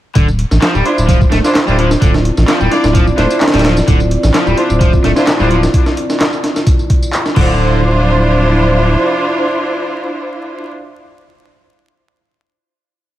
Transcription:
0.15 sub bass D1, overdriven electric guitar D3, analog synth pad C4 E4 F4 D5, kick, closed hi-hat, tambourine
0.28 tambourine
0.39 closed hi-hat
0.51 sub bass A1, snare, tambourine
0.62 overdriven electric guitar F3, snare, clap, closed hi-hat, tambourine
0.74 sub bass D1, overdriven electric guitar G3, tambourine
0.85 string section D4 E4 F4 C5, closed hi-hat
0.98 sub bass D1, tambourine
1.08 overdriven electric guitar F3, kick, closed hi-hat, tambourine
1.21 kick, tambourine
1.32 sub bass D1, overdriven electric guitar A3, snare, closed hi-hat
1.44 string section D4 E4 F4 C5, snare, tambourine
1.55 snare, clap, closed hi-hat, tambourine
1.67 sub bass D1, overdriven electric guitar G3, string section D4 E4 F4 C5, tambourine
1.78 overdriven electric guitar F3, closed hi-hat
1.91 snare, tambourine
2.01 sub bass D1, overdriven electric guitar D3, kick, closed hi-hat, tambourine
2.14 snare, tambourine
2.25 closed hi-hat
2.37 sub bass A1, snare, tambourine
2.48 overdriven electric guitar F3, snare, clap, closed hi-hat, tambourine
2.61 sub bass D1, overdriven electric guitar G3, tambourine
2.71 string section D4 E4 F4 D5, snare, closed hi-hat
2.84 sub bass D1, snare, tambourine
2.94 overdriven electric guitar F3, kick, closed hi-hat, tambourine
3.07 tambourine
3.18 sub bass D1, overdriven electric guitar A3, string section D4 E4 F4 C5, snare, closed hi-hat
3.30 closed hi-hat, tambourine
3.41 snare, clap, closed hi-hat, tambourine
3.48 snare, closed hi-hat
3.53 sub bass D1, overdriven electric guitar G3, snare, closed hi-hat, tambourine
3.59 snare, closed hi-hat
3.64 overdriven electric guitar F3, snare, closed hi-hat
3.77 snare, tambourine
3.87 sub bass D1, overdriven electric guitar D3, kick, closed hi-hat, tambourine
4.00 tambourine
4.11 closed hi-hat
4.23 sub bass A1, snare, tambourine
4.34 overdriven electric guitar F3, snare, clap, closed hi-hat, tambourine
4.47 sub bass D1, overdriven electric guitar G3, tambourine
4.57 string section D4 E4 F4 C5, closed hi-hat
4.70 sub bass D1, tambourine
4.81 overdriven electric guitar F3, kick, closed hi-hat, tambourine
4.93 kick, tambourine
5.04 sub bass D1, overdriven electric guitar A3, snare, closed hi-hat
5.16 string section D4 E4 F4 C5, snare, tambourine
5.27 snare, clap, closed hi-hat, tambourine
5.40 sub bass D1, overdriven electric guitar G3, string section D4 E4 F4 C5, tambourine
5.50 overdriven electric guitar F3, closed hi-hat
5.63 snare, tambourine
5.74 kick, closed hi-hat, tambourine
5.86 snare, tambourine
5.97 closed hi-hat
6.10 snare, tambourine
6.20 snare, clap, closed hi-hat, tambourine
6.33 tambourine
6.44 snare, closed hi-hat
6.56 snare, tambourine
6.67 kick, closed hi-hat, tambourine
6.79 tambourine
6.90 kick, closed hi-hat
7.02 tambourine
7.13 clap, closed hi-hat, tambourine
7.25 snare, tambourine
7.36 sub bass D1, overdriven electric guitar D3, analog synth pad F3 C4 D5 E5, string section D4 E4 F4 C5, kick, crash

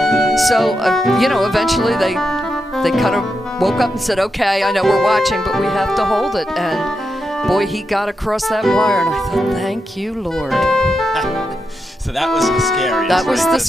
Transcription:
Already playing: bandoneon F#5
0.11 nylon-string guitar D3 A3 D4 F#4
0.58 nylon-string guitar D3 A3 D4 F#4
0.85 bandoneon F#4
1.04 nylon-string guitar G2 B2 D3 G3 B3 G4, bandoneon G4
1.53 bandoneon E4
1.76 nylon-string guitar G2 B2 D3 G3 B3 G4, bandoneon D4
1.90 bandoneon D4
2.01 bandoneon E4
2.15 bandoneon D4
2.43 bandoneon E4
2.49 bandoneon D4
2.72 bandoneon C4
2.92 nylon-string guitar G2 B2 D3 G3 B3 E4
2.97 bandoneon B3
3.21 bandoneon A3
3.45 bandoneon B3
3.64 nylon-string guitar G2 B2 D3 G3 B3 E4
4.61 bandoneon B4
4.82 nylon-string guitar C3 D#3 G3 C4 G4, bandoneon C5
5.31 bandoneon A4
5.52 nylon-string guitar C3 D#3 G3 C4 G4, bandoneon G4
5.64 bandoneon G4
5.77 bandoneon A4
5.87 bandoneon G4
6.22 bandoneon G4
6.47 bandoneon D#4
6.71 nylon-string guitar D3 A3 D4 F#4, bandoneon D4
6.98 bandoneon C4
7.21 bandoneon D4
7.43 nylon-string guitar D3 A3 D4 F#4
8.42 bandoneon A4
8.61 nylon-string guitar G2 A2 D3 G3 B3 G4, bandoneon B4
9.11 bandoneon G4
9.31 nylon-string guitar G2 A2 D3 G3 B3 G4
9.36 bandoneon F#4
9.48 bandoneon F#4
10.30 bandoneon B4
10.50 nylon-string guitar C3 E3 G3 C4 E4, bandoneon C5
10.99 bandoneon A4
11.22 nylon-string guitar C3 E3 G3 C4 E4, bandoneon G4
11.35 bandoneon G4
12.20 bandoneon E4
12.40 nylon-string guitar D3 A3 C4 F#4, bandoneon F#4
12.91 bandoneon E4
13.09 nylon-string guitar D3 A3 C4 F#4
13.13 bandoneon D4
13.26 bandoneon D4
13.38 bandoneon E4

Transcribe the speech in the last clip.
So, uh, you know, eventually they they kind of woke up and said, "Okay, I know we're watching, but we have to hold it." And boy, he got across that wire, and I thought, "Thank you, Lord." So that was the scariest. That was right, the Chrissy?